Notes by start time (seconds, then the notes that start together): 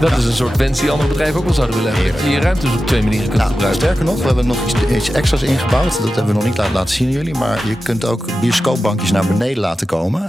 Already playing: G#3 C4 D#4 F4 G#4 C5
0.08 F1, kick, snare, clap, closed hi-hat, tambourine
0.21 F1, closed hi-hat
0.31 open hi-hat, tambourine
0.44 F2, snare
0.55 F1, kick, closed hi-hat, tambourine
0.68 closed hi-hat
0.78 C4 F4 G#4, open hi-hat
0.91 F1, closed hi-hat
1.01 G#4, kick, snare, clap, closed hi-hat, tambourine
1.14 G#1, closed hi-hat
1.25 open hi-hat, tambourine
1.38 closed hi-hat
1.49 F1 C4 F4 G#4 A#4, kick, closed hi-hat, tambourine
1.61 snare, closed hi-hat
1.72 C4 F4 G#4, open hi-hat, tambourine
1.95 F1, kick, snare, clap, closed hi-hat, tambourine
2.08 F2, closed hi-hat
2.19 C4 F4 G#4, open hi-hat, tambourine
2.31 F2, closed hi-hat
2.42 F1 A#4, kick, closed hi-hat, tambourine
2.55 snare, closed hi-hat
2.66 C4 F4 G#4, open hi-hat, tambourine
2.78 G#1, closed hi-hat
2.89 kick, snare, clap, closed hi-hat, tambourine
3.02 closed hi-hat
3.12 F1, open hi-hat, tambourine
3.25 closed hi-hat
3.36 kick, closed hi-hat, tambourine
3.49 F4, snare, closed hi-hat
3.59 F1 C4 F4 G#4, open hi-hat, tambourine
3.83 F1, kick, snare, clap, closed hi-hat, tambourine
3.96 F1, closed hi-hat
4.07 open hi-hat
4.19 F2
4.30 F1, kick, closed hi-hat, tambourine
4.43 closed hi-hat
4.53 C4 F4 G#4, open hi-hat
4.66 F1, closed hi-hat
4.76 G#4, kick, snare, clap, closed hi-hat, tambourine
4.89 G#1 G#4, closed hi-hat
5.00 open hi-hat, tambourine
5.13 closed hi-hat
5.23 C4 F4 G#4, kick, snare, closed hi-hat, tambourine
5.36 snare, closed hi-hat, tambourine
5.47 F2, snare, open hi-hat, tambourine
5.60 C4 F4 G#4, closed hi-hat
5.70 F1, kick, snare, clap, closed hi-hat, tambourine
5.83 F1 C4 F4 G#4, closed hi-hat
5.94 A#4, open hi-hat, tambourine
6.07 C4 F4 G#4 A#4, closed hi-hat
6.17 F3 G#3 C4 F4 C5, sub drop, shaker
6.31 shaker
6.38 C4 D#4 F4 G#4, open hi-hat, shaker
6.54 shaker
6.64 C5, clap, shaker
6.77 shaker
6.88 open hi-hat, shaker
7.01 shaker
7.12 shaker
7.24 shaker
7.35 C4 F4 G#4, open hi-hat, shaker
7.48 shaker
7.58 clap, shaker
7.71 shaker
7.81 open hi-hat, shaker
7.95 shaker
8.05 shaker
8.18 shaker
8.28 C4 F4 G#4, open hi-hat, shaker
8.42 shaker
8.52 clap, shaker
8.65 shaker
8.75 open hi-hat, shaker
8.89 shaker
8.99 C4 F4 G#4, shaker
9.12 shaker
9.22 C4 F4 G#4, open hi-hat, shaker
9.35 shaker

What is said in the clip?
Dat Ja. is een soort wens die andere bedrijven ook wel zouden willen hebben. Dat je je ruimtes op twee manieren kunt Nou, gebruiken. sterker nog, we hebben nog iets, iets extra's ingebouwd. Dat hebben we nog niet la- laten zien aan jullie. Maar je kunt ook bioscoopbankjes naar beneden laten komen.